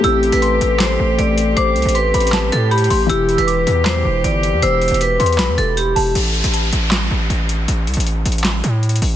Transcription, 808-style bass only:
X:1
M:4/4
L:1/16
Q:1/4=157
K:Ephr
V:1 name="808-style bass" clef=bass
A,,,3 A,,,3 A,,,4 A,,,2 A,,,4 | A,,,2 C,, A,,,3 A,,,4 A,,4 A,,,2 | E,,,3 E,,,3 E,,4 E,,,2 G,,,3 E,, | E,,,3 E,,,3 E,,2 B,,, E,, E,,,4 E,,,2 |
A,,,3 A,,,3 A,,,4 A,,,2 A,,,4 | A,,,2 C,, A,,,3 A,,,4 A,,4 A,,,2 |]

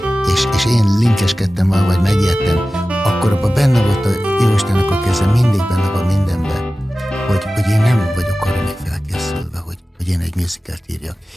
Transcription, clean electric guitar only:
X:1
M:4/4
L:1/8
Q:1/4=178
K:C
V:1 name="Clean electric guitar"
z2 [CEG] z3 [CEG] z | z2 [CFA] z3 [CFA] z | z2 [CFB] z3 [CFB] z | z2 [B,DG] z3 [B,DA] z |
z2 [B,DG] z3 [B,DG] z | z2 [CEG] z3 [CEG] z | z2 [B,DG] z3 [B,DG] z |]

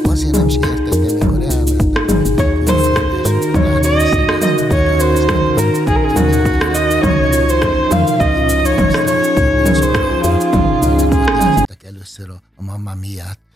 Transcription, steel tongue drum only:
X:1
M:4/4
L:1/16
Q:"Swing 16ths" 1/4=103
K:Db
V:1 name="Steel tongue drum"
E z A z E2 B E2 F z E E z A z | E2 B E2 G z E E z G2 E2 B E- | E G z E z4 E2 B E2 G z E | E z F2 E2 B E2 F z E E z F2 |
E2 B E2 F z E E z E D D A A E |]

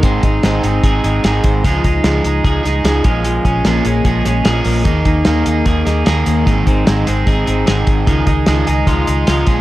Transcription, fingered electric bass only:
X:1
M:4/4
L:1/8
Q:1/4=149
K:Dblyd
V:1 name="Fingered electric bass" clef=bass
A,,, A,,, A,,, A,,, A,,, A,,, A,,, A,,, | D,, D,, D,, D,, D,, D,, D,, B,,,- | B,,, B,,, B,,, B,,, B,,, B,,, B,,, B,,, | E,, E,, E,, E,, E,, E,, E,, E,, |
A,,, A,,, A,,, A,,, A,,, A,,, A,,, A,,, | D,, D,, D,, D,, D,, D,, D,, B,,, |]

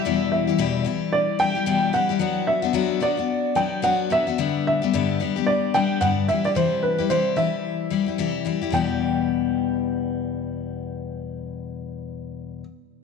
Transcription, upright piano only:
X:1
M:4/4
L:1/16
Q:"Swing 16ths" 1/4=111
K:Em
V:1 name="Upright piano"
e2 e4 z2 d2 g4 f2- | f2 e4 d4 g2 f2 e2- | e2 e4 z2 d2 g2 f2 e d | c2 B2 c2 e8 z2 |
g16- | g16 |]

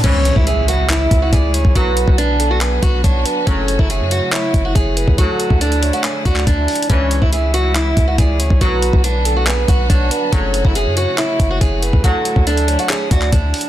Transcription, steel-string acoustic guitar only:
X:1
M:4/4
L:1/16
Q:1/4=140
K:C#phr
V:1 name="Steel-string acoustic guitar"
C3 E G2 F2 E3 F G4 | F4 D3 F G2 F2 D4 | C3 E G2 F2 E3 F G4 | F4 D3 F G2 F2 D4 |
C3 E G2 F2 E3 F G4 | F4 D3 F G2 F2 D4 | C3 E G2 F2 E3 F G4 | F4 D3 F G2 F2 D4 |]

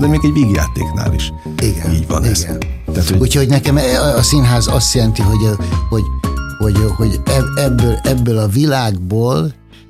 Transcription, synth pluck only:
X:1
M:4/4
L:1/16
Q:1/4=116
K:Ebmix
V:1 name="Synth pluck"
[B,EGd]2 z [B,EGd]2 z [B,EGd] z [B,EGd]3 z [B,EGd] z [B,EGd] z | [B,EGd]2 z [B,EGd]2 z [B,EGd] z [B,EGd]3 z [B,EGd] z [B,EGd] z | [B,FAd]4 z2 [B,FAd]3 z2 [B,FAe]3 z2 | [DFAe]4 z2 [DFAe]3 z2 [DFAe]3 [CFAe]2 |]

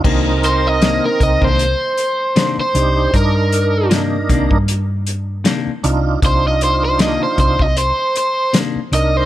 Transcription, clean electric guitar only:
X:1
M:4/4
L:1/16
Q:"Swing 16ths" 1/4=78
K:Cm
V:1 name="Clean electric guitar"
[C,E,B,D] z3 [C,E,B,D] z2 [E,B,D] z4 [C,E,B,D] z3 | z4 [C,E,B,D] z [C,E,B,D] z4 z [C,E,B,D] z3 | z4 [C,E,B,D] z6 z [C,E,B,D] z3 |]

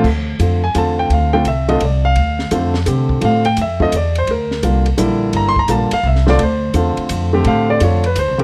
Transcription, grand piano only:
X:1
M:3/4
L:1/8
Q:"Swing" 1/4=170
K:Dm
V:1 name="Grand piano"
z3 ^g a =g | f g e _e d f- | f2 z4 | f g e _e d c |
B3 z3 | (3b c' b a f e d | c3 z3 | f d ^c =B =c z |]
V:2 name="Grand piano"
z2 [D,A,CF] z [D,A,CF]2- | [D,A,CF] [D,A,CF] z [D,A,CF] z2 | z2 [D,A,CF] z [D,A,CG]2 | [D,A,CF] z2 [D,A,CF] z2 |
z2 [D,G,B,F] z [D,G,B,E]2- | [D,G,B,E] z [D,G,B,F] z2 [D,A,CF] | z2 [D,A,CF]3 [D,A,CG]- | [D,A,CG]2 [D,A,CF] z2 [^C,A,=CG] |]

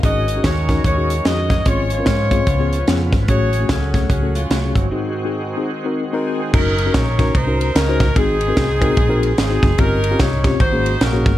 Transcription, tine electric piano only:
X:1
M:4/4
L:1/16
Q:"Swing" 1/4=148
K:Abmix
V:1 name="Tine electric piano"
[DEGA]2 z [DEGA]2 z [DEGB]2 z [DEGA]2 z [DEGA]2 z2 | [CDFA]2 z [CDFB]2 z [CDFA]2 z [_CDFA]2 z [CDFA]2 z2 | [=A,DG_A]2 z [=A,DG_A]2 z [=A,DG_A]2 z [=A,DG=A]2 z [A,DG_A]2 z2 | [CEGA]2 z [CEGA]2 z [CEGA]2 z [CEGB]2 z [CEGB]2 z2 |
[DEGB]2 z [DEGB]2 z [DEGB]2 z [DEGB]2 z2 [DEGc]2 z | [CEGA]2 z [CEGB]2 z [CEGB]2 z [CEGB]2 z2 [CEGA]2 z | [CDF=G]2 z [CDFG]2 z [CDFG]2 z [B,D_GA]2 z2 [B,DGA]2 z |]
V:2 name="Tine electric piano" clef=bass
A,,6 z8 z2 | A,,6 z2 D,6 z2 | =A,,6 z8 z2 | A,,6 z8 z2 |
z16 | A,,6 z8 z2 | =G,,6 z2 A,,6 z2 |]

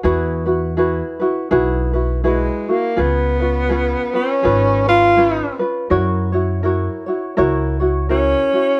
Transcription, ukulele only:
X:1
M:4/4
L:1/8
Q:"Swing" 1/4=82
K:Elyd
V:1 name="Ukulele"
[EFGB] [EFB] [EFGB] [EFB] [EFGB] [EFB] [EFGB] [EF] | [C^EGB] [CEB] [CEGB] [CEB] [CEGB] [CEB] [CEGB] [CEB] | [EFAc] [EFc] [EFAc] [EFc] [EFAc] [EFc] [EFAc] [EFc] |]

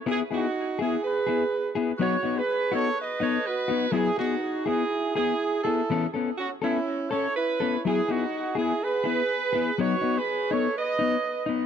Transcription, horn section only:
X:1
M:4/4
L:1/16
Q:"Swing 16ths" 1/4=123
K:E
V:1 name="Horn section"
[EG]2 [DF]4 [EG]2 [GB]6 z2 | [Fc]3 [GB]3 [Ac]2 [Bd]2 [Ac]2 [FB]4 | [EG]2 [DF]4 [EG]4 [EG]4 [EA]2- | [EA]2 z2 [CF]2 [CE]4 [Ac]2 [EB]4 |
[EG]2 [DF]4 [EG]2 [GB]8 | [Fc]3 [GB]3 [Ac]2 [Bd]6 z2 |]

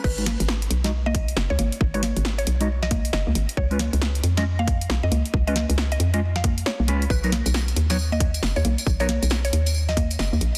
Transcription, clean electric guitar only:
X:1
M:4/4
L:1/16
Q:"Swing 16ths" 1/4=136
K:G#dor
V:1 name="Clean electric guitar"
z [G,DFB] z4 z [G,DFd] z8 | z [G,DFB] z4 z [G,DFd] z8 | z [G,CEB] z4 z [G,CEd] z8 | z [G,CEB] z4 z [G,CEd] z6 [G,CEB] z |
z [F,B,DA] z4 z [F,B,Dc] z8 | z [F,B,DA] z12 z2 |]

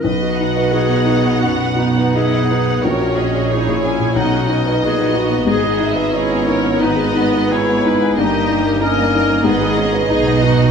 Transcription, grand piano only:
X:1
M:4/4
L:1/16
Q:1/4=90
K:B
V:1 name="Grand piano"
B,,, F D B D B, D B, F,, F D B D B, D B, | A,,, F C c C A,, C A,, B,,, F D B D B, D B, | G,, G D B D B, D B, D, G D B D B, D B, | =G,, A D A D A, D A, ^G,, G D B D B, D B, |]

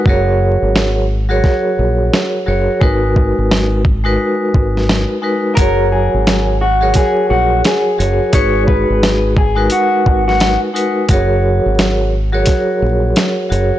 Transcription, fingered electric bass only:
X:1
M:4/4
L:1/16
Q:"Swing 16ths" 1/4=87
K:F#mix
V:1 name="Fingered electric bass" clef=bass
F,,,3 G,,,4- G,,, z2 A,,,2 z2 F,,, z | G,,,3 G,,,4- G,,, z2 G,,,3 z3 | F,,,3 G,,,4- G,,, z2 A,,,2 z2 F,,, z | G,,,3 G,,,4- G,,, z2 G,,,3 z3 |
F,,,3 G,,,4- G,,, z2 A,,,2 z2 F,,, z |]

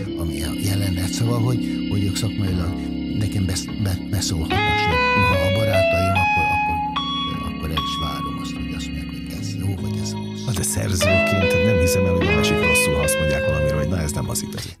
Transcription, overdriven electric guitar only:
X:1
M:12/8
L:1/8
Q:3/8=49
K:Dbmix
V:1 name="Overdriven electric guitar"
z8 z3 A | c d _f a2 d'2 d'4 z | z3 _f c2 A c =c2 z2 |]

